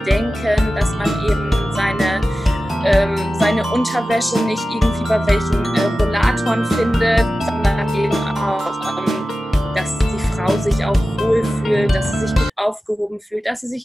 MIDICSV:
0, 0, Header, 1, 6, 480
1, 0, Start_track
1, 0, Key_signature, -1, "minor"
1, 0, Tempo, 471698
1, 584, Time_signature, 5, 2, 24, 8
1, 12716, End_track
2, 0, Start_track
2, 0, Title_t, "Glockenspiel"
2, 0, Program_c, 0, 9
2, 0, Note_on_c, 0, 93, 83
2, 550, Note_off_c, 0, 93, 0
2, 597, Note_on_c, 0, 89, 77
2, 814, Note_off_c, 0, 89, 0
2, 824, Note_on_c, 0, 86, 83
2, 932, Note_off_c, 0, 86, 0
2, 1072, Note_on_c, 0, 88, 88
2, 1305, Note_on_c, 0, 89, 84
2, 1315, Note_off_c, 0, 88, 0
2, 1412, Note_off_c, 0, 89, 0
2, 1545, Note_on_c, 0, 86, 79
2, 1767, Note_off_c, 0, 86, 0
2, 1786, Note_on_c, 0, 84, 81
2, 2500, Note_on_c, 0, 82, 82
2, 2525, Note_off_c, 0, 84, 0
2, 2608, Note_off_c, 0, 82, 0
2, 2748, Note_on_c, 0, 81, 81
2, 3191, Note_off_c, 0, 81, 0
2, 3233, Note_on_c, 0, 82, 82
2, 3450, Note_off_c, 0, 82, 0
2, 3474, Note_on_c, 0, 86, 94
2, 3708, Note_on_c, 0, 84, 91
2, 3715, Note_off_c, 0, 86, 0
2, 4427, Note_on_c, 0, 82, 82
2, 4445, Note_off_c, 0, 84, 0
2, 4898, Note_on_c, 0, 86, 81
2, 4918, Note_off_c, 0, 82, 0
2, 5006, Note_off_c, 0, 86, 0
2, 5144, Note_on_c, 0, 89, 88
2, 5386, Note_on_c, 0, 88, 90
2, 5389, Note_off_c, 0, 89, 0
2, 5747, Note_on_c, 0, 86, 87
2, 5754, Note_off_c, 0, 88, 0
2, 5867, Note_off_c, 0, 86, 0
2, 5869, Note_on_c, 0, 94, 94
2, 6345, Note_on_c, 0, 91, 96
2, 6359, Note_off_c, 0, 94, 0
2, 6589, Note_off_c, 0, 91, 0
2, 6591, Note_on_c, 0, 88, 84
2, 6696, Note_off_c, 0, 88, 0
2, 6825, Note_on_c, 0, 88, 89
2, 7269, Note_off_c, 0, 88, 0
2, 7303, Note_on_c, 0, 82, 83
2, 7541, Note_on_c, 0, 81, 84
2, 7549, Note_off_c, 0, 82, 0
2, 8018, Note_on_c, 0, 82, 82
2, 8035, Note_off_c, 0, 81, 0
2, 8266, Note_off_c, 0, 82, 0
2, 8267, Note_on_c, 0, 86, 92
2, 8374, Note_off_c, 0, 86, 0
2, 8508, Note_on_c, 0, 84, 83
2, 8728, Note_off_c, 0, 84, 0
2, 8758, Note_on_c, 0, 88, 88
2, 8996, Note_off_c, 0, 88, 0
2, 9002, Note_on_c, 0, 86, 78
2, 12072, Note_off_c, 0, 86, 0
2, 12106, Note_on_c, 0, 91, 81
2, 12598, Note_off_c, 0, 91, 0
2, 12600, Note_on_c, 0, 89, 78
2, 12716, Note_off_c, 0, 89, 0
2, 12716, End_track
3, 0, Start_track
3, 0, Title_t, "Clean electric guitar"
3, 0, Program_c, 1, 27
3, 0, Note_on_c, 1, 70, 71
3, 107, Note_off_c, 1, 70, 0
3, 107, Note_on_c, 1, 74, 74
3, 344, Note_off_c, 1, 74, 0
3, 344, Note_on_c, 1, 76, 73
3, 584, Note_off_c, 1, 76, 0
3, 587, Note_on_c, 1, 69, 89
3, 1061, Note_on_c, 1, 76, 76
3, 1065, Note_off_c, 1, 69, 0
3, 1304, Note_off_c, 1, 76, 0
3, 1304, Note_on_c, 1, 74, 68
3, 1543, Note_off_c, 1, 74, 0
3, 1550, Note_on_c, 1, 70, 74
3, 1782, Note_off_c, 1, 70, 0
3, 1782, Note_on_c, 1, 72, 66
3, 2260, Note_off_c, 1, 72, 0
3, 2265, Note_on_c, 1, 70, 70
3, 2500, Note_on_c, 1, 74, 69
3, 2503, Note_off_c, 1, 70, 0
3, 2745, Note_off_c, 1, 74, 0
3, 2745, Note_on_c, 1, 76, 70
3, 2981, Note_on_c, 1, 67, 87
3, 2983, Note_off_c, 1, 76, 0
3, 3461, Note_off_c, 1, 67, 0
3, 3461, Note_on_c, 1, 76, 80
3, 3702, Note_off_c, 1, 76, 0
3, 3702, Note_on_c, 1, 74, 71
3, 3935, Note_off_c, 1, 74, 0
3, 3935, Note_on_c, 1, 70, 77
3, 4172, Note_off_c, 1, 70, 0
3, 4176, Note_on_c, 1, 72, 69
3, 4654, Note_off_c, 1, 72, 0
3, 4658, Note_on_c, 1, 70, 74
3, 4897, Note_off_c, 1, 70, 0
3, 4901, Note_on_c, 1, 74, 73
3, 5133, Note_off_c, 1, 74, 0
3, 5133, Note_on_c, 1, 76, 72
3, 5377, Note_off_c, 1, 76, 0
3, 5380, Note_on_c, 1, 67, 87
3, 5855, Note_on_c, 1, 76, 78
3, 5860, Note_off_c, 1, 67, 0
3, 6096, Note_off_c, 1, 76, 0
3, 6100, Note_on_c, 1, 74, 68
3, 6336, Note_on_c, 1, 70, 77
3, 6340, Note_off_c, 1, 74, 0
3, 6575, Note_on_c, 1, 72, 69
3, 6578, Note_off_c, 1, 70, 0
3, 7057, Note_off_c, 1, 72, 0
3, 7062, Note_on_c, 1, 70, 73
3, 7303, Note_off_c, 1, 70, 0
3, 7303, Note_on_c, 1, 74, 73
3, 7530, Note_off_c, 1, 74, 0
3, 7534, Note_on_c, 1, 76, 72
3, 7774, Note_on_c, 1, 69, 89
3, 7777, Note_off_c, 1, 76, 0
3, 8251, Note_on_c, 1, 76, 80
3, 8257, Note_off_c, 1, 69, 0
3, 8499, Note_off_c, 1, 76, 0
3, 8499, Note_on_c, 1, 74, 71
3, 8740, Note_off_c, 1, 74, 0
3, 8740, Note_on_c, 1, 70, 77
3, 8976, Note_off_c, 1, 70, 0
3, 8976, Note_on_c, 1, 72, 67
3, 9454, Note_off_c, 1, 72, 0
3, 9458, Note_on_c, 1, 70, 76
3, 9702, Note_off_c, 1, 70, 0
3, 9702, Note_on_c, 1, 74, 72
3, 9938, Note_off_c, 1, 74, 0
3, 9942, Note_on_c, 1, 76, 71
3, 10182, Note_off_c, 1, 76, 0
3, 10182, Note_on_c, 1, 69, 87
3, 10662, Note_off_c, 1, 69, 0
3, 10664, Note_on_c, 1, 76, 76
3, 10903, Note_off_c, 1, 76, 0
3, 10903, Note_on_c, 1, 74, 70
3, 11143, Note_off_c, 1, 74, 0
3, 11143, Note_on_c, 1, 70, 80
3, 11378, Note_off_c, 1, 70, 0
3, 11382, Note_on_c, 1, 72, 68
3, 11853, Note_off_c, 1, 72, 0
3, 11857, Note_on_c, 1, 70, 72
3, 12097, Note_off_c, 1, 70, 0
3, 12101, Note_on_c, 1, 74, 72
3, 12342, Note_off_c, 1, 74, 0
3, 12347, Note_on_c, 1, 76, 68
3, 12581, Note_on_c, 1, 72, 92
3, 12584, Note_off_c, 1, 76, 0
3, 12716, Note_off_c, 1, 72, 0
3, 12716, End_track
4, 0, Start_track
4, 0, Title_t, "Clean electric guitar"
4, 0, Program_c, 2, 27
4, 0, Note_on_c, 2, 45, 59
4, 0, Note_on_c, 2, 50, 59
4, 0, Note_on_c, 2, 57, 60
4, 0, Note_on_c, 2, 60, 58
4, 0, Note_on_c, 2, 65, 64
4, 110, Note_off_c, 2, 65, 0
4, 114, Note_on_c, 2, 38, 67
4, 122, Note_on_c, 2, 65, 66
4, 348, Note_off_c, 2, 57, 0
4, 352, Note_on_c, 2, 55, 58
4, 477, Note_off_c, 2, 55, 0
4, 477, Note_on_c, 2, 57, 46
4, 564, Note_off_c, 2, 65, 0
4, 566, Note_off_c, 2, 60, 0
4, 582, Note_off_c, 2, 38, 0
4, 591, Note_off_c, 2, 57, 0
4, 594, Note_on_c, 2, 38, 75
4, 596, Note_off_c, 2, 45, 0
4, 603, Note_on_c, 2, 65, 69
4, 825, Note_on_c, 2, 55, 59
4, 946, Note_off_c, 2, 55, 0
4, 946, Note_on_c, 2, 57, 46
4, 1046, Note_off_c, 2, 50, 0
4, 1058, Note_on_c, 2, 50, 61
4, 1316, Note_on_c, 2, 60, 55
4, 1550, Note_off_c, 2, 65, 0
4, 1562, Note_on_c, 2, 65, 61
4, 1785, Note_on_c, 2, 45, 55
4, 2023, Note_off_c, 2, 57, 0
4, 2036, Note_on_c, 2, 57, 58
4, 2264, Note_off_c, 2, 60, 0
4, 2277, Note_on_c, 2, 60, 57
4, 2496, Note_off_c, 2, 38, 0
4, 2508, Note_off_c, 2, 65, 0
4, 2508, Note_on_c, 2, 38, 68
4, 2521, Note_on_c, 2, 65, 61
4, 2736, Note_off_c, 2, 57, 0
4, 2740, Note_on_c, 2, 55, 56
4, 2856, Note_off_c, 2, 55, 0
4, 2856, Note_on_c, 2, 57, 47
4, 2960, Note_off_c, 2, 60, 0
4, 2962, Note_off_c, 2, 65, 0
4, 2969, Note_off_c, 2, 38, 0
4, 2973, Note_on_c, 2, 40, 69
4, 2979, Note_off_c, 2, 57, 0
4, 2982, Note_off_c, 2, 45, 0
4, 2983, Note_on_c, 2, 67, 67
4, 3225, Note_on_c, 2, 55, 62
4, 3458, Note_off_c, 2, 50, 0
4, 3472, Note_on_c, 2, 52, 64
4, 3726, Note_on_c, 2, 62, 52
4, 3957, Note_off_c, 2, 67, 0
4, 3961, Note_on_c, 2, 67, 63
4, 4187, Note_on_c, 2, 46, 58
4, 4422, Note_off_c, 2, 55, 0
4, 4434, Note_on_c, 2, 55, 59
4, 4679, Note_off_c, 2, 62, 0
4, 4683, Note_on_c, 2, 62, 57
4, 4896, Note_off_c, 2, 40, 0
4, 4907, Note_off_c, 2, 67, 0
4, 4912, Note_on_c, 2, 40, 67
4, 4919, Note_on_c, 2, 67, 67
4, 5145, Note_off_c, 2, 55, 0
4, 5157, Note_on_c, 2, 55, 56
4, 5355, Note_off_c, 2, 46, 0
4, 5357, Note_off_c, 2, 40, 0
4, 5357, Note_off_c, 2, 52, 0
4, 5361, Note_off_c, 2, 67, 0
4, 5388, Note_on_c, 2, 40, 71
4, 5398, Note_on_c, 2, 67, 55
4, 5420, Note_off_c, 2, 62, 0
4, 5628, Note_off_c, 2, 55, 0
4, 5643, Note_on_c, 2, 55, 62
4, 5874, Note_on_c, 2, 52, 60
4, 6122, Note_on_c, 2, 62, 56
4, 6343, Note_off_c, 2, 67, 0
4, 6347, Note_on_c, 2, 64, 64
4, 6488, Note_off_c, 2, 64, 0
4, 6488, Note_on_c, 2, 67, 52
4, 6596, Note_on_c, 2, 46, 56
4, 6824, Note_off_c, 2, 55, 0
4, 6837, Note_on_c, 2, 55, 61
4, 7083, Note_off_c, 2, 62, 0
4, 7087, Note_on_c, 2, 62, 61
4, 7305, Note_off_c, 2, 40, 0
4, 7310, Note_on_c, 2, 41, 61
4, 7545, Note_off_c, 2, 41, 0
4, 7551, Note_on_c, 2, 40, 63
4, 7758, Note_off_c, 2, 52, 0
4, 7759, Note_off_c, 2, 46, 0
4, 7786, Note_off_c, 2, 40, 0
4, 7789, Note_off_c, 2, 55, 0
4, 7790, Note_on_c, 2, 38, 73
4, 7793, Note_off_c, 2, 67, 0
4, 7797, Note_on_c, 2, 65, 68
4, 8028, Note_on_c, 2, 55, 60
4, 8143, Note_off_c, 2, 55, 0
4, 8143, Note_on_c, 2, 57, 47
4, 8265, Note_on_c, 2, 50, 65
4, 8504, Note_off_c, 2, 62, 0
4, 8508, Note_on_c, 2, 60, 56
4, 8743, Note_off_c, 2, 65, 0
4, 8747, Note_on_c, 2, 65, 62
4, 8987, Note_on_c, 2, 45, 58
4, 9222, Note_off_c, 2, 57, 0
4, 9236, Note_on_c, 2, 57, 60
4, 9459, Note_off_c, 2, 60, 0
4, 9463, Note_on_c, 2, 60, 59
4, 9697, Note_off_c, 2, 38, 0
4, 9701, Note_on_c, 2, 38, 70
4, 9711, Note_off_c, 2, 65, 0
4, 9715, Note_on_c, 2, 65, 63
4, 9945, Note_off_c, 2, 57, 0
4, 9949, Note_on_c, 2, 57, 56
4, 10182, Note_off_c, 2, 38, 0
4, 10184, Note_off_c, 2, 45, 0
4, 10186, Note_on_c, 2, 38, 73
4, 10190, Note_off_c, 2, 65, 0
4, 10194, Note_on_c, 2, 65, 66
4, 10217, Note_off_c, 2, 60, 0
4, 10439, Note_off_c, 2, 57, 0
4, 10444, Note_on_c, 2, 57, 60
4, 10652, Note_off_c, 2, 50, 0
4, 10664, Note_on_c, 2, 50, 60
4, 10918, Note_on_c, 2, 60, 53
4, 11138, Note_off_c, 2, 65, 0
4, 11150, Note_on_c, 2, 65, 66
4, 11388, Note_on_c, 2, 45, 57
4, 11629, Note_off_c, 2, 57, 0
4, 11641, Note_on_c, 2, 57, 61
4, 11863, Note_off_c, 2, 60, 0
4, 11875, Note_on_c, 2, 60, 55
4, 12104, Note_off_c, 2, 38, 0
4, 12106, Note_off_c, 2, 65, 0
4, 12115, Note_on_c, 2, 38, 66
4, 12120, Note_on_c, 2, 65, 62
4, 12351, Note_off_c, 2, 57, 0
4, 12363, Note_on_c, 2, 57, 57
4, 12560, Note_off_c, 2, 60, 0
4, 12562, Note_off_c, 2, 65, 0
4, 12564, Note_off_c, 2, 57, 0
4, 12584, Note_off_c, 2, 38, 0
4, 12585, Note_off_c, 2, 45, 0
4, 12596, Note_on_c, 2, 38, 72
4, 12602, Note_on_c, 2, 69, 70
4, 12716, Note_off_c, 2, 38, 0
4, 12716, Note_off_c, 2, 50, 0
4, 12716, Note_off_c, 2, 69, 0
4, 12716, End_track
5, 0, Start_track
5, 0, Title_t, "Picked electric bass"
5, 0, Program_c, 3, 34
5, 111, Note_on_c, 3, 38, 78
5, 534, Note_off_c, 3, 38, 0
5, 594, Note_on_c, 3, 38, 84
5, 802, Note_off_c, 3, 38, 0
5, 828, Note_on_c, 3, 33, 93
5, 1252, Note_off_c, 3, 33, 0
5, 1308, Note_on_c, 3, 38, 82
5, 1519, Note_off_c, 3, 38, 0
5, 1550, Note_on_c, 3, 33, 91
5, 1973, Note_off_c, 3, 33, 0
5, 2025, Note_on_c, 3, 38, 90
5, 2237, Note_off_c, 3, 38, 0
5, 2267, Note_on_c, 3, 36, 78
5, 2481, Note_off_c, 3, 36, 0
5, 2507, Note_on_c, 3, 38, 74
5, 2721, Note_off_c, 3, 38, 0
5, 2748, Note_on_c, 3, 40, 74
5, 2961, Note_off_c, 3, 40, 0
5, 2985, Note_on_c, 3, 40, 81
5, 3836, Note_off_c, 3, 40, 0
5, 4903, Note_on_c, 3, 40, 83
5, 5328, Note_off_c, 3, 40, 0
5, 5388, Note_on_c, 3, 40, 78
5, 5598, Note_off_c, 3, 40, 0
5, 5623, Note_on_c, 3, 46, 89
5, 6048, Note_off_c, 3, 46, 0
5, 6103, Note_on_c, 3, 40, 77
5, 6315, Note_off_c, 3, 40, 0
5, 6345, Note_on_c, 3, 46, 86
5, 6769, Note_off_c, 3, 46, 0
5, 6830, Note_on_c, 3, 40, 89
5, 7039, Note_off_c, 3, 40, 0
5, 7062, Note_on_c, 3, 40, 92
5, 7274, Note_off_c, 3, 40, 0
5, 7301, Note_on_c, 3, 46, 87
5, 7514, Note_off_c, 3, 46, 0
5, 7544, Note_on_c, 3, 40, 81
5, 7756, Note_off_c, 3, 40, 0
5, 7785, Note_on_c, 3, 38, 82
5, 8636, Note_off_c, 3, 38, 0
5, 9704, Note_on_c, 3, 38, 78
5, 10130, Note_off_c, 3, 38, 0
5, 10184, Note_on_c, 3, 38, 82
5, 10396, Note_off_c, 3, 38, 0
5, 10423, Note_on_c, 3, 33, 95
5, 10849, Note_off_c, 3, 33, 0
5, 10901, Note_on_c, 3, 38, 82
5, 11115, Note_off_c, 3, 38, 0
5, 11139, Note_on_c, 3, 33, 87
5, 11567, Note_off_c, 3, 33, 0
5, 11628, Note_on_c, 3, 38, 90
5, 11838, Note_off_c, 3, 38, 0
5, 11869, Note_on_c, 3, 38, 89
5, 12079, Note_off_c, 3, 38, 0
5, 12103, Note_on_c, 3, 36, 69
5, 12319, Note_off_c, 3, 36, 0
5, 12347, Note_on_c, 3, 38, 79
5, 12561, Note_off_c, 3, 38, 0
5, 12581, Note_on_c, 3, 38, 85
5, 12716, Note_off_c, 3, 38, 0
5, 12716, End_track
6, 0, Start_track
6, 0, Title_t, "Drums"
6, 110, Note_on_c, 9, 36, 95
6, 110, Note_on_c, 9, 42, 70
6, 212, Note_off_c, 9, 36, 0
6, 212, Note_off_c, 9, 42, 0
6, 353, Note_on_c, 9, 42, 55
6, 455, Note_off_c, 9, 42, 0
6, 588, Note_on_c, 9, 42, 73
6, 589, Note_on_c, 9, 36, 106
6, 690, Note_off_c, 9, 36, 0
6, 690, Note_off_c, 9, 42, 0
6, 829, Note_on_c, 9, 36, 70
6, 831, Note_on_c, 9, 42, 56
6, 931, Note_off_c, 9, 36, 0
6, 933, Note_off_c, 9, 42, 0
6, 1068, Note_on_c, 9, 42, 72
6, 1077, Note_on_c, 9, 38, 104
6, 1170, Note_off_c, 9, 42, 0
6, 1179, Note_off_c, 9, 38, 0
6, 1307, Note_on_c, 9, 36, 77
6, 1307, Note_on_c, 9, 42, 54
6, 1316, Note_on_c, 9, 38, 34
6, 1408, Note_off_c, 9, 36, 0
6, 1409, Note_off_c, 9, 42, 0
6, 1418, Note_off_c, 9, 38, 0
6, 1546, Note_on_c, 9, 42, 76
6, 1547, Note_on_c, 9, 36, 94
6, 1648, Note_off_c, 9, 42, 0
6, 1649, Note_off_c, 9, 36, 0
6, 1789, Note_on_c, 9, 42, 56
6, 1891, Note_off_c, 9, 42, 0
6, 2025, Note_on_c, 9, 42, 79
6, 2034, Note_on_c, 9, 38, 104
6, 2126, Note_off_c, 9, 42, 0
6, 2135, Note_off_c, 9, 38, 0
6, 2266, Note_on_c, 9, 36, 67
6, 2270, Note_on_c, 9, 42, 56
6, 2368, Note_off_c, 9, 36, 0
6, 2372, Note_off_c, 9, 42, 0
6, 2505, Note_on_c, 9, 36, 99
6, 2506, Note_on_c, 9, 42, 78
6, 2607, Note_off_c, 9, 36, 0
6, 2608, Note_off_c, 9, 42, 0
6, 2741, Note_on_c, 9, 42, 60
6, 2843, Note_off_c, 9, 42, 0
6, 2980, Note_on_c, 9, 42, 83
6, 2983, Note_on_c, 9, 36, 102
6, 3082, Note_off_c, 9, 42, 0
6, 3084, Note_off_c, 9, 36, 0
6, 3221, Note_on_c, 9, 42, 60
6, 3322, Note_off_c, 9, 42, 0
6, 3458, Note_on_c, 9, 42, 81
6, 3467, Note_on_c, 9, 38, 106
6, 3560, Note_off_c, 9, 42, 0
6, 3569, Note_off_c, 9, 38, 0
6, 3700, Note_on_c, 9, 42, 61
6, 3802, Note_off_c, 9, 42, 0
6, 3937, Note_on_c, 9, 42, 76
6, 4039, Note_off_c, 9, 42, 0
6, 4181, Note_on_c, 9, 42, 55
6, 4282, Note_off_c, 9, 42, 0
6, 4422, Note_on_c, 9, 42, 85
6, 4431, Note_on_c, 9, 38, 113
6, 4524, Note_off_c, 9, 42, 0
6, 4533, Note_off_c, 9, 38, 0
6, 4660, Note_on_c, 9, 42, 54
6, 4762, Note_off_c, 9, 42, 0
6, 4902, Note_on_c, 9, 42, 71
6, 4905, Note_on_c, 9, 36, 94
6, 5004, Note_off_c, 9, 42, 0
6, 5006, Note_off_c, 9, 36, 0
6, 5147, Note_on_c, 9, 42, 55
6, 5249, Note_off_c, 9, 42, 0
6, 5384, Note_on_c, 9, 36, 103
6, 5385, Note_on_c, 9, 42, 75
6, 5486, Note_off_c, 9, 36, 0
6, 5487, Note_off_c, 9, 42, 0
6, 5621, Note_on_c, 9, 42, 57
6, 5623, Note_on_c, 9, 36, 66
6, 5723, Note_off_c, 9, 42, 0
6, 5725, Note_off_c, 9, 36, 0
6, 5861, Note_on_c, 9, 42, 75
6, 5870, Note_on_c, 9, 38, 100
6, 5963, Note_off_c, 9, 42, 0
6, 5972, Note_off_c, 9, 38, 0
6, 6096, Note_on_c, 9, 42, 57
6, 6101, Note_on_c, 9, 36, 76
6, 6197, Note_off_c, 9, 42, 0
6, 6203, Note_off_c, 9, 36, 0
6, 6338, Note_on_c, 9, 42, 77
6, 6342, Note_on_c, 9, 36, 101
6, 6440, Note_off_c, 9, 42, 0
6, 6444, Note_off_c, 9, 36, 0
6, 6575, Note_on_c, 9, 42, 54
6, 6677, Note_off_c, 9, 42, 0
6, 6817, Note_on_c, 9, 42, 84
6, 6826, Note_on_c, 9, 38, 104
6, 6919, Note_off_c, 9, 42, 0
6, 6928, Note_off_c, 9, 38, 0
6, 7059, Note_on_c, 9, 42, 60
6, 7062, Note_on_c, 9, 36, 64
6, 7161, Note_off_c, 9, 42, 0
6, 7164, Note_off_c, 9, 36, 0
6, 7301, Note_on_c, 9, 42, 79
6, 7302, Note_on_c, 9, 36, 95
6, 7402, Note_off_c, 9, 42, 0
6, 7404, Note_off_c, 9, 36, 0
6, 7542, Note_on_c, 9, 42, 64
6, 7644, Note_off_c, 9, 42, 0
6, 7779, Note_on_c, 9, 42, 80
6, 7782, Note_on_c, 9, 36, 102
6, 7880, Note_off_c, 9, 42, 0
6, 7884, Note_off_c, 9, 36, 0
6, 8025, Note_on_c, 9, 42, 60
6, 8126, Note_off_c, 9, 42, 0
6, 8259, Note_on_c, 9, 42, 76
6, 8268, Note_on_c, 9, 38, 99
6, 8361, Note_off_c, 9, 42, 0
6, 8370, Note_off_c, 9, 38, 0
6, 8502, Note_on_c, 9, 42, 57
6, 8511, Note_on_c, 9, 38, 31
6, 8604, Note_off_c, 9, 42, 0
6, 8613, Note_off_c, 9, 38, 0
6, 8741, Note_on_c, 9, 42, 77
6, 8843, Note_off_c, 9, 42, 0
6, 8980, Note_on_c, 9, 42, 54
6, 9081, Note_off_c, 9, 42, 0
6, 9223, Note_on_c, 9, 42, 77
6, 9232, Note_on_c, 9, 38, 109
6, 9325, Note_off_c, 9, 42, 0
6, 9334, Note_off_c, 9, 38, 0
6, 9463, Note_on_c, 9, 42, 54
6, 9565, Note_off_c, 9, 42, 0
6, 9702, Note_on_c, 9, 36, 94
6, 9702, Note_on_c, 9, 42, 71
6, 9804, Note_off_c, 9, 36, 0
6, 9804, Note_off_c, 9, 42, 0
6, 9943, Note_on_c, 9, 42, 57
6, 10044, Note_off_c, 9, 42, 0
6, 10181, Note_on_c, 9, 36, 96
6, 10181, Note_on_c, 9, 42, 69
6, 10283, Note_off_c, 9, 36, 0
6, 10283, Note_off_c, 9, 42, 0
6, 10421, Note_on_c, 9, 42, 55
6, 10422, Note_on_c, 9, 36, 66
6, 10523, Note_off_c, 9, 36, 0
6, 10523, Note_off_c, 9, 42, 0
6, 10660, Note_on_c, 9, 42, 79
6, 10669, Note_on_c, 9, 38, 100
6, 10761, Note_off_c, 9, 42, 0
6, 10770, Note_off_c, 9, 38, 0
6, 10900, Note_on_c, 9, 42, 62
6, 10901, Note_on_c, 9, 36, 75
6, 11002, Note_off_c, 9, 42, 0
6, 11003, Note_off_c, 9, 36, 0
6, 11135, Note_on_c, 9, 42, 81
6, 11140, Note_on_c, 9, 36, 100
6, 11237, Note_off_c, 9, 42, 0
6, 11242, Note_off_c, 9, 36, 0
6, 11381, Note_on_c, 9, 42, 57
6, 11482, Note_off_c, 9, 42, 0
6, 11632, Note_on_c, 9, 38, 53
6, 11734, Note_off_c, 9, 38, 0
6, 11943, Note_on_c, 9, 48, 66
6, 12045, Note_off_c, 9, 48, 0
6, 12101, Note_on_c, 9, 47, 62
6, 12103, Note_on_c, 9, 36, 91
6, 12203, Note_off_c, 9, 47, 0
6, 12204, Note_off_c, 9, 36, 0
6, 12262, Note_on_c, 9, 45, 77
6, 12363, Note_off_c, 9, 45, 0
6, 12580, Note_on_c, 9, 49, 112
6, 12581, Note_on_c, 9, 36, 109
6, 12682, Note_off_c, 9, 49, 0
6, 12683, Note_off_c, 9, 36, 0
6, 12716, End_track
0, 0, End_of_file